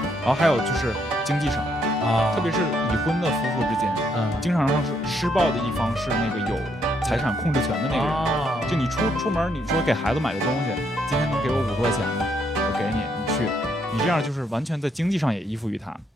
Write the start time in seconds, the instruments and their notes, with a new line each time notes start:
Already playing: five-string banjo D4
0.03 upright bass G1, steel-string acoustic guitar G2, five-string banjo D4, fiddle G4, mandolin D5
0.22 five-string banjo D3, mandolin D#5
0.38 steel-string acoustic guitar D3 G3 B3 G4, five-string banjo G3, mandolin B3 G4 D5 E5 G5
0.58 five-string banjo G4, mandolin F#5
0.75 upright bass D2, steel-string acoustic guitar B2, five-string banjo G3, mandolin G5
0.95 five-string banjo D4, mandolin B4
1.10 steel-string acoustic guitar C3, mandolin B3 G4 D5 G5, five-string banjo B3
1.30 five-string banjo G3, mandolin G5
1.46 upright bass D2, steel-string acoustic guitar D3, five-string banjo D4, fiddle F#4, mandolin F#5
1.66 five-string banjo D3
1.82 steel-string acoustic guitar D3 A3 D4 F#4, mandolin A3 F#4 D5 A5, five-string banjo A3
2.01 five-string banjo D4, steel-string acoustic guitar D4 F#4, mandolin E5
2.17 upright bass A1, steel-string acoustic guitar A2, five-string banjo D4, mandolin D5
2.36 five-string banjo D4, mandolin F#4
2.53 steel-string acoustic guitar D3 A3 D4 F#4, mandolin A3 F#4 A4 D5 A5, five-string banjo D4
2.73 five-string banjo A3, mandolin D5
2.89 upright bass D2, steel-string acoustic guitar D3, five-string banjo A3, fiddle D4, mandolin F#5
3.09 mandolin G5
3.25 steel-string acoustic guitar D3 A3 D4 F#4, five-string banjo A3, mandolin A3 F#4 D5 A5
3.44 five-string banjo D4, mandolin A#5
3.61 upright bass A1, steel-string acoustic guitar A2, five-string banjo D4, mandolin A5
3.80 five-string banjo D4
3.95 steel-string acoustic guitar D3 A3 D4 F#4, mandolin A3 F#4 D5 A5, five-string banjo D4
4.16 five-string banjo D4
4.32 upright bass D2, steel-string acoustic guitar D3
4.67 steel-string acoustic guitar D3 A3 D4 F#4, mandolin A3 F#4 D5 A5, five-string banjo A3 D4
5.04 upright bass B1, steel-string acoustic guitar A2, mandolin A4
5.24 mandolin C5
5.38 upright bass A1, steel-string acoustic guitar D3 A3 D4 F#4, mandolin A3 F#4 D5 E5 A5, five-string banjo A3 D4
5.58 mandolin C#5
5.74 upright bass G1, steel-string acoustic guitar G2, mandolin D5
5.96 mandolin D#5
6.10 steel-string acoustic guitar D3 G3 B3 G4, five-string banjo G3 B3 D4, mandolin B3 G4 D5 E5 G5
6.29 steel-string acoustic guitar B3 G4, mandolin F#5
6.46 upright bass B1, steel-string acoustic guitar B2, mandolin G5
6.66 mandolin B4
6.82 upright bass C2, steel-string acoustic guitar C3, five-string banjo G3 B3 D4, mandolin B3 G4 D5 G5
7.02 mandolin G5
7.18 upright bass D2, steel-string acoustic guitar D3, mandolin F#5
7.54 steel-string acoustic guitar D3 A3 D4 F#4, mandolin A3 F#4 D5 A5, five-string banjo A3 D4
7.74 mandolin E5
7.90 upright bass A1, steel-string acoustic guitar E3, mandolin D5
8.09 mandolin F#4
8.25 steel-string acoustic guitar B2, mandolin A3 F#4 A4 D5 A5, five-string banjo A3 D4
8.45 mandolin D5
8.62 upright bass C2, steel-string acoustic guitar C3, mandolin E5
8.96 steel-string acoustic guitar E3 G3 C4 E4, five-string banjo G3 C4 E4, mandolin C4 E4 C5 D5 G5
9.15 steel-string acoustic guitar C4 E4, mandolin C5
9.34 upright bass G1, steel-string acoustic guitar G2
9.69 steel-string acoustic guitar E3 G3 C4 E4, five-string banjo G3 C4 E4, mandolin C4 E4 C5 G5
10.05 upright bass D2, steel-string acoustic guitar D3, fiddle A4
10.40 steel-string acoustic guitar D3 A3 D4 F#4, mandolin A3 F#4 D5 A5, five-string banjo A3 D4
10.77 upright bass B1, steel-string acoustic guitar B2, mandolin A4
10.97 mandolin C5
11.12 upright bass A1, steel-string acoustic guitar A2, mandolin A3 F#4 D5 E5 A5, five-string banjo A3 D4
11.33 mandolin C#5
11.48 upright bass G1, steel-string acoustic guitar G2, fiddle B4, mandolin D5
11.68 mandolin D#5
11.83 steel-string acoustic guitar D3 G3 B3 G4, five-string banjo G3 B3 D4, mandolin B3 G4 D5 E5 G5
12.03 mandolin F#5
12.20 upright bass D2, steel-string acoustic guitar D3, mandolin G5
12.40 mandolin B4
12.55 steel-string acoustic guitar D3 G3 B3 G4, five-string banjo G3 B3 D4, mandolin B3 G4 D5 G5
12.74 mandolin G5
12.91 upright bass D2, steel-string acoustic guitar D3, fiddle B4, mandolin F#5
13.27 steel-string acoustic guitar D3 A3 D4 F#4, mandolin A3 F#4 D5 A5, five-string banjo A3 D4
13.47 steel-string acoustic guitar D4 F#4, mandolin E5
13.63 upright bass A1, steel-string acoustic guitar A2, mandolin D5
13.83 mandolin F#4
13.98 steel-string acoustic guitar D3 A3 D4 F#4, mandolin A3 F#4 A4 D5 A5, five-string banjo A3 D4
14.19 steel-string acoustic guitar D4 F#4, mandolin D5